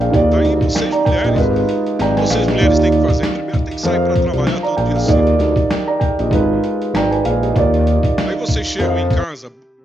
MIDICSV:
0, 0, Header, 1, 4, 480
1, 0, Start_track
1, 0, Key_signature, -3, "major"
1, 0, Tempo, 618557
1, 105, Time_signature, 4, 2, 24, 8
1, 7172, End_track
2, 0, Start_track
2, 0, Title_t, "Grand piano"
2, 0, Program_c, 0, 0
2, 0, Control_c, 0, 64, 127
2, 0, Note_on_c, 0, 53, 81
2, 0, Note_on_c, 0, 65, 71
2, 0, Note_on_c, 0, 70, 58
2, 0, Note_on_c, 0, 72, 70
2, 0, Note_on_c, 0, 74, 56
2, 0, Note_on_c, 0, 77, 85
2, 0, Note_on_c, 0, 79, 73
2, 0, Note_on_c, 0, 82, 65
2, 9, Note_off_c, 0, 77, 0
2, 9, Note_on_c, 0, 77, 65
2, 14, Note_on_c, 0, 68, 53
2, 76, Note_on_c, 0, 51, 76
2, 81, Note_off_c, 0, 53, 0
2, 82, Note_off_c, 0, 65, 0
2, 85, Note_on_c, 0, 63, 69
2, 93, Note_on_c, 0, 65, 66
2, 103, Note_on_c, 0, 67, 68
2, 112, Note_off_c, 0, 74, 0
2, 112, Note_on_c, 0, 74, 81
2, 116, Note_off_c, 0, 79, 0
2, 116, Control_c, 0, 64, 0
2, 118, Note_off_c, 0, 82, 0
2, 119, Note_off_c, 0, 70, 0
2, 121, Note_off_c, 0, 72, 0
2, 234, Note_off_c, 0, 77, 0
2, 237, Note_off_c, 0, 68, 0
2, 272, Control_c, 0, 64, 127
2, 574, Note_off_c, 0, 67, 0
2, 579, Note_off_c, 0, 74, 0
2, 582, Note_on_c, 0, 79, 58
2, 584, Note_on_c, 0, 70, 53
2, 714, Note_off_c, 0, 79, 0
2, 715, Note_on_c, 0, 82, 67
2, 716, Note_off_c, 0, 70, 0
2, 719, Note_on_c, 0, 74, 61
2, 815, Note_off_c, 0, 82, 0
2, 816, Note_on_c, 0, 79, 72
2, 818, Note_off_c, 0, 74, 0
2, 821, Note_on_c, 0, 70, 59
2, 951, Note_off_c, 0, 79, 0
2, 954, Note_off_c, 0, 70, 0
2, 967, Note_on_c, 0, 75, 61
2, 971, Note_on_c, 0, 67, 49
2, 1031, Note_off_c, 0, 51, 0
2, 1035, Note_off_c, 0, 63, 0
2, 1040, Note_off_c, 0, 65, 0
2, 1047, Note_on_c, 0, 56, 76
2, 1056, Note_on_c, 0, 63, 66
2, 1065, Note_on_c, 0, 65, 68
2, 1073, Note_on_c, 0, 70, 67
2, 1074, Control_c, 0, 64, 0
2, 1082, Note_on_c, 0, 71, 75
2, 1185, Control_c, 0, 64, 127
2, 1193, Note_off_c, 0, 75, 0
2, 1195, Note_off_c, 0, 67, 0
2, 1539, Note_off_c, 0, 70, 0
2, 1544, Note_off_c, 0, 71, 0
2, 1561, Note_on_c, 0, 79, 77
2, 1561, Note_on_c, 0, 82, 65
2, 1567, Note_on_c, 0, 74, 50
2, 1680, Note_on_c, 0, 80, 67
2, 1684, Note_off_c, 0, 82, 0
2, 1685, Note_on_c, 0, 71, 56
2, 1687, Note_off_c, 0, 74, 0
2, 1777, Note_off_c, 0, 79, 0
2, 1778, Note_off_c, 0, 80, 0
2, 1781, Note_off_c, 0, 71, 0
2, 1787, Note_on_c, 0, 77, 73
2, 1792, Note_on_c, 0, 68, 58
2, 1917, Note_off_c, 0, 77, 0
2, 1920, Note_off_c, 0, 68, 0
2, 1921, Note_on_c, 0, 75, 61
2, 1926, Note_on_c, 0, 67, 54
2, 1996, Note_off_c, 0, 56, 0
2, 2001, Note_off_c, 0, 63, 0
2, 2006, Note_off_c, 0, 65, 0
2, 2010, Note_on_c, 0, 51, 81
2, 2019, Note_on_c, 0, 63, 68
2, 2025, Note_off_c, 0, 67, 0
2, 2028, Note_on_c, 0, 65, 76
2, 2036, Control_c, 0, 64, 0
2, 2036, Note_on_c, 0, 67, 66
2, 2044, Note_on_c, 0, 74, 82
2, 2150, Note_off_c, 0, 75, 0
2, 2162, Control_c, 0, 64, 127
2, 2958, Note_off_c, 0, 51, 0
2, 2962, Note_off_c, 0, 63, 0
2, 2967, Note_off_c, 0, 65, 0
2, 2971, Note_off_c, 0, 67, 0
2, 2975, Note_off_c, 0, 74, 0
2, 2975, Note_on_c, 0, 53, 80
2, 2984, Note_on_c, 0, 65, 69
2, 2992, Note_on_c, 0, 70, 72
2, 2993, Control_c, 0, 64, 0
2, 3000, Note_on_c, 0, 72, 69
2, 3010, Note_on_c, 0, 75, 69
2, 3055, Note_off_c, 0, 75, 0
2, 3061, Note_on_c, 0, 77, 84
2, 3136, Control_c, 0, 64, 127
2, 3459, Note_off_c, 0, 70, 0
2, 3463, Note_off_c, 0, 72, 0
2, 3494, Note_off_c, 0, 77, 0
2, 3594, Note_on_c, 0, 82, 65
2, 3599, Note_on_c, 0, 74, 57
2, 3695, Note_off_c, 0, 82, 0
2, 3698, Note_off_c, 0, 74, 0
2, 3700, Note_on_c, 0, 79, 71
2, 3705, Note_on_c, 0, 70, 58
2, 3834, Note_off_c, 0, 79, 0
2, 3836, Note_off_c, 0, 70, 0
2, 3851, Note_on_c, 0, 77, 63
2, 3857, Note_on_c, 0, 68, 54
2, 3920, Note_off_c, 0, 53, 0
2, 3920, Note_on_c, 0, 51, 74
2, 3925, Note_off_c, 0, 65, 0
2, 3929, Note_on_c, 0, 63, 71
2, 3939, Note_on_c, 0, 65, 64
2, 3947, Note_on_c, 0, 67, 69
2, 3956, Control_c, 0, 64, 0
2, 3956, Note_on_c, 0, 74, 87
2, 4075, Note_off_c, 0, 77, 0
2, 4075, Control_c, 0, 64, 127
2, 4078, Note_off_c, 0, 68, 0
2, 4416, Note_off_c, 0, 67, 0
2, 4421, Note_off_c, 0, 74, 0
2, 4424, Note_on_c, 0, 79, 60
2, 4428, Note_on_c, 0, 70, 52
2, 4556, Note_off_c, 0, 79, 0
2, 4557, Note_off_c, 0, 70, 0
2, 4559, Note_on_c, 0, 82, 71
2, 4563, Note_on_c, 0, 74, 60
2, 4655, Note_on_c, 0, 79, 72
2, 4657, Note_off_c, 0, 82, 0
2, 4660, Note_off_c, 0, 74, 0
2, 4660, Note_on_c, 0, 70, 60
2, 4790, Note_off_c, 0, 79, 0
2, 4793, Note_off_c, 0, 70, 0
2, 4808, Note_on_c, 0, 75, 62
2, 4813, Note_on_c, 0, 67, 52
2, 4873, Note_off_c, 0, 51, 0
2, 4877, Note_off_c, 0, 63, 0
2, 4882, Note_off_c, 0, 65, 0
2, 4890, Note_on_c, 0, 56, 73
2, 4899, Note_on_c, 0, 63, 65
2, 4907, Note_on_c, 0, 65, 69
2, 4915, Control_c, 0, 64, 0
2, 4916, Note_on_c, 0, 70, 69
2, 4924, Note_on_c, 0, 71, 77
2, 5034, Note_off_c, 0, 75, 0
2, 5035, Control_c, 0, 64, 127
2, 5036, Note_off_c, 0, 67, 0
2, 5381, Note_off_c, 0, 70, 0
2, 5385, Note_off_c, 0, 71, 0
2, 5401, Note_on_c, 0, 82, 64
2, 5402, Note_on_c, 0, 79, 75
2, 5405, Note_on_c, 0, 74, 51
2, 5520, Note_on_c, 0, 80, 70
2, 5523, Note_on_c, 0, 71, 60
2, 5524, Note_off_c, 0, 82, 0
2, 5527, Note_off_c, 0, 74, 0
2, 5617, Note_off_c, 0, 79, 0
2, 5618, Note_off_c, 0, 80, 0
2, 5620, Note_off_c, 0, 71, 0
2, 5628, Note_on_c, 0, 77, 76
2, 5632, Note_on_c, 0, 68, 58
2, 5760, Note_off_c, 0, 68, 0
2, 5762, Note_on_c, 0, 75, 64
2, 5766, Note_on_c, 0, 67, 57
2, 5838, Note_off_c, 0, 56, 0
2, 5842, Note_off_c, 0, 63, 0
2, 5847, Note_off_c, 0, 65, 0
2, 5850, Note_off_c, 0, 77, 0
2, 5850, Note_on_c, 0, 51, 81
2, 5859, Note_on_c, 0, 63, 67
2, 5864, Note_off_c, 0, 67, 0
2, 5868, Note_on_c, 0, 65, 75
2, 5874, Control_c, 0, 64, 0
2, 5876, Note_on_c, 0, 67, 68
2, 5885, Note_on_c, 0, 74, 82
2, 5990, Note_off_c, 0, 75, 0
2, 6010, Control_c, 0, 64, 127
2, 6798, Note_off_c, 0, 51, 0
2, 6802, Note_off_c, 0, 63, 0
2, 6807, Note_off_c, 0, 65, 0
2, 6811, Note_off_c, 0, 67, 0
2, 6816, Note_off_c, 0, 74, 0
2, 6816, Note_on_c, 0, 53, 83
2, 6825, Note_on_c, 0, 65, 69
2, 6833, Control_c, 0, 64, 0
2, 6833, Note_on_c, 0, 70, 73
2, 6843, Note_on_c, 0, 72, 69
2, 6850, Note_on_c, 0, 75, 69
2, 6895, Note_off_c, 0, 75, 0
2, 6900, Note_on_c, 0, 77, 84
2, 6959, Control_c, 0, 64, 127
2, 7172, Note_off_c, 0, 53, 0
2, 7172, Note_off_c, 0, 65, 0
2, 7172, Note_off_c, 0, 70, 0
2, 7172, Note_off_c, 0, 72, 0
2, 7172, Note_off_c, 0, 77, 0
2, 7172, End_track
3, 0, Start_track
3, 0, Title_t, "Analog synth bass"
3, 0, Program_c, 1, 38
3, 104, Note_on_c, 1, 39, 108
3, 309, Note_off_c, 1, 39, 0
3, 343, Note_on_c, 1, 38, 97
3, 461, Note_off_c, 1, 38, 0
3, 962, Note_on_c, 1, 34, 92
3, 1049, Note_off_c, 1, 34, 0
3, 1058, Note_on_c, 1, 32, 97
3, 1265, Note_off_c, 1, 32, 0
3, 1543, Note_on_c, 1, 32, 99
3, 1748, Note_off_c, 1, 32, 0
3, 1784, Note_on_c, 1, 34, 102
3, 1989, Note_off_c, 1, 34, 0
3, 2024, Note_on_c, 1, 39, 107
3, 2347, Note_off_c, 1, 39, 0
3, 2984, Note_on_c, 1, 41, 96
3, 3307, Note_off_c, 1, 41, 0
3, 3361, Note_on_c, 1, 36, 91
3, 3448, Note_off_c, 1, 36, 0
3, 3702, Note_on_c, 1, 34, 89
3, 3908, Note_off_c, 1, 34, 0
3, 3945, Note_on_c, 1, 39, 114
3, 4149, Note_off_c, 1, 39, 0
3, 4184, Note_on_c, 1, 38, 98
3, 4302, Note_off_c, 1, 38, 0
3, 4801, Note_on_c, 1, 34, 92
3, 4889, Note_off_c, 1, 34, 0
3, 4897, Note_on_c, 1, 32, 100
3, 5105, Note_off_c, 1, 32, 0
3, 5382, Note_on_c, 1, 32, 94
3, 5588, Note_off_c, 1, 32, 0
3, 5622, Note_on_c, 1, 34, 99
3, 5828, Note_off_c, 1, 34, 0
3, 5865, Note_on_c, 1, 39, 108
3, 6187, Note_off_c, 1, 39, 0
3, 6822, Note_on_c, 1, 41, 99
3, 7146, Note_off_c, 1, 41, 0
3, 7172, End_track
4, 0, Start_track
4, 0, Title_t, "Drums"
4, 7, Note_on_c, 9, 42, 53
4, 85, Note_off_c, 9, 42, 0
4, 104, Note_on_c, 9, 36, 110
4, 109, Note_on_c, 9, 42, 89
4, 182, Note_off_c, 9, 36, 0
4, 187, Note_off_c, 9, 42, 0
4, 247, Note_on_c, 9, 42, 37
4, 325, Note_off_c, 9, 42, 0
4, 347, Note_on_c, 9, 42, 72
4, 425, Note_off_c, 9, 42, 0
4, 473, Note_on_c, 9, 36, 85
4, 485, Note_on_c, 9, 42, 58
4, 551, Note_off_c, 9, 36, 0
4, 562, Note_off_c, 9, 42, 0
4, 589, Note_on_c, 9, 38, 120
4, 593, Note_on_c, 9, 42, 94
4, 666, Note_off_c, 9, 38, 0
4, 671, Note_off_c, 9, 42, 0
4, 732, Note_on_c, 9, 42, 35
4, 809, Note_off_c, 9, 42, 0
4, 825, Note_on_c, 9, 36, 92
4, 831, Note_on_c, 9, 42, 64
4, 902, Note_off_c, 9, 36, 0
4, 908, Note_off_c, 9, 42, 0
4, 965, Note_on_c, 9, 42, 54
4, 1043, Note_off_c, 9, 42, 0
4, 1057, Note_on_c, 9, 36, 93
4, 1071, Note_on_c, 9, 42, 80
4, 1135, Note_off_c, 9, 36, 0
4, 1148, Note_off_c, 9, 42, 0
4, 1212, Note_on_c, 9, 42, 34
4, 1290, Note_off_c, 9, 42, 0
4, 1309, Note_on_c, 9, 42, 67
4, 1387, Note_off_c, 9, 42, 0
4, 1448, Note_on_c, 9, 42, 52
4, 1525, Note_off_c, 9, 42, 0
4, 1548, Note_on_c, 9, 38, 56
4, 1551, Note_on_c, 9, 42, 83
4, 1625, Note_off_c, 9, 38, 0
4, 1628, Note_off_c, 9, 42, 0
4, 1685, Note_on_c, 9, 38, 59
4, 1686, Note_on_c, 9, 42, 35
4, 1763, Note_off_c, 9, 38, 0
4, 1764, Note_off_c, 9, 42, 0
4, 1787, Note_on_c, 9, 42, 80
4, 1788, Note_on_c, 9, 38, 89
4, 1865, Note_off_c, 9, 38, 0
4, 1865, Note_off_c, 9, 42, 0
4, 1926, Note_on_c, 9, 38, 90
4, 1927, Note_on_c, 9, 42, 53
4, 2003, Note_off_c, 9, 38, 0
4, 2005, Note_off_c, 9, 42, 0
4, 2024, Note_on_c, 9, 36, 108
4, 2028, Note_on_c, 9, 42, 84
4, 2102, Note_off_c, 9, 36, 0
4, 2106, Note_off_c, 9, 42, 0
4, 2167, Note_on_c, 9, 42, 35
4, 2245, Note_off_c, 9, 42, 0
4, 2268, Note_on_c, 9, 42, 72
4, 2345, Note_off_c, 9, 42, 0
4, 2394, Note_on_c, 9, 36, 89
4, 2405, Note_on_c, 9, 42, 57
4, 2471, Note_off_c, 9, 36, 0
4, 2482, Note_off_c, 9, 42, 0
4, 2507, Note_on_c, 9, 38, 120
4, 2512, Note_on_c, 9, 42, 94
4, 2585, Note_off_c, 9, 38, 0
4, 2590, Note_off_c, 9, 42, 0
4, 2744, Note_on_c, 9, 36, 93
4, 2748, Note_on_c, 9, 42, 65
4, 2822, Note_off_c, 9, 36, 0
4, 2825, Note_off_c, 9, 42, 0
4, 2883, Note_on_c, 9, 42, 54
4, 2960, Note_off_c, 9, 42, 0
4, 2987, Note_on_c, 9, 42, 82
4, 3065, Note_off_c, 9, 42, 0
4, 3226, Note_on_c, 9, 36, 90
4, 3227, Note_on_c, 9, 42, 66
4, 3303, Note_off_c, 9, 36, 0
4, 3305, Note_off_c, 9, 42, 0
4, 3365, Note_on_c, 9, 42, 54
4, 3443, Note_off_c, 9, 42, 0
4, 3468, Note_on_c, 9, 38, 115
4, 3469, Note_on_c, 9, 42, 80
4, 3546, Note_off_c, 9, 38, 0
4, 3546, Note_off_c, 9, 42, 0
4, 3605, Note_on_c, 9, 42, 34
4, 3683, Note_off_c, 9, 42, 0
4, 3707, Note_on_c, 9, 42, 83
4, 3785, Note_off_c, 9, 42, 0
4, 3846, Note_on_c, 9, 42, 51
4, 3924, Note_off_c, 9, 42, 0
4, 3944, Note_on_c, 9, 36, 109
4, 3949, Note_on_c, 9, 42, 85
4, 4022, Note_off_c, 9, 36, 0
4, 4027, Note_off_c, 9, 42, 0
4, 4088, Note_on_c, 9, 42, 36
4, 4166, Note_off_c, 9, 42, 0
4, 4184, Note_on_c, 9, 38, 34
4, 4189, Note_on_c, 9, 42, 72
4, 4262, Note_off_c, 9, 38, 0
4, 4267, Note_off_c, 9, 42, 0
4, 4314, Note_on_c, 9, 36, 86
4, 4324, Note_on_c, 9, 42, 58
4, 4391, Note_off_c, 9, 36, 0
4, 4402, Note_off_c, 9, 42, 0
4, 4428, Note_on_c, 9, 38, 121
4, 4433, Note_on_c, 9, 42, 100
4, 4506, Note_off_c, 9, 38, 0
4, 4510, Note_off_c, 9, 42, 0
4, 4664, Note_on_c, 9, 36, 93
4, 4668, Note_on_c, 9, 42, 64
4, 4742, Note_off_c, 9, 36, 0
4, 4746, Note_off_c, 9, 42, 0
4, 4804, Note_on_c, 9, 42, 56
4, 4882, Note_off_c, 9, 42, 0
4, 4897, Note_on_c, 9, 36, 93
4, 4910, Note_on_c, 9, 42, 82
4, 4974, Note_off_c, 9, 36, 0
4, 4987, Note_off_c, 9, 42, 0
4, 5149, Note_on_c, 9, 42, 67
4, 5227, Note_off_c, 9, 42, 0
4, 5288, Note_on_c, 9, 42, 50
4, 5366, Note_off_c, 9, 42, 0
4, 5389, Note_on_c, 9, 38, 116
4, 5390, Note_on_c, 9, 42, 83
4, 5467, Note_off_c, 9, 38, 0
4, 5467, Note_off_c, 9, 42, 0
4, 5527, Note_on_c, 9, 42, 35
4, 5605, Note_off_c, 9, 42, 0
4, 5626, Note_on_c, 9, 42, 81
4, 5703, Note_off_c, 9, 42, 0
4, 5767, Note_on_c, 9, 42, 52
4, 5844, Note_off_c, 9, 42, 0
4, 5864, Note_on_c, 9, 36, 112
4, 5868, Note_on_c, 9, 42, 84
4, 5941, Note_off_c, 9, 36, 0
4, 5946, Note_off_c, 9, 42, 0
4, 6005, Note_on_c, 9, 42, 36
4, 6083, Note_off_c, 9, 42, 0
4, 6107, Note_on_c, 9, 42, 74
4, 6185, Note_off_c, 9, 42, 0
4, 6233, Note_on_c, 9, 36, 90
4, 6243, Note_on_c, 9, 42, 59
4, 6310, Note_off_c, 9, 36, 0
4, 6321, Note_off_c, 9, 42, 0
4, 6347, Note_on_c, 9, 38, 121
4, 6352, Note_on_c, 9, 42, 96
4, 6425, Note_off_c, 9, 38, 0
4, 6430, Note_off_c, 9, 42, 0
4, 6583, Note_on_c, 9, 36, 93
4, 6587, Note_on_c, 9, 42, 67
4, 6660, Note_off_c, 9, 36, 0
4, 6665, Note_off_c, 9, 42, 0
4, 6721, Note_on_c, 9, 42, 54
4, 6798, Note_off_c, 9, 42, 0
4, 6826, Note_on_c, 9, 42, 82
4, 6904, Note_off_c, 9, 42, 0
4, 7065, Note_on_c, 9, 36, 91
4, 7067, Note_on_c, 9, 42, 70
4, 7143, Note_off_c, 9, 36, 0
4, 7144, Note_off_c, 9, 42, 0
4, 7172, End_track
0, 0, End_of_file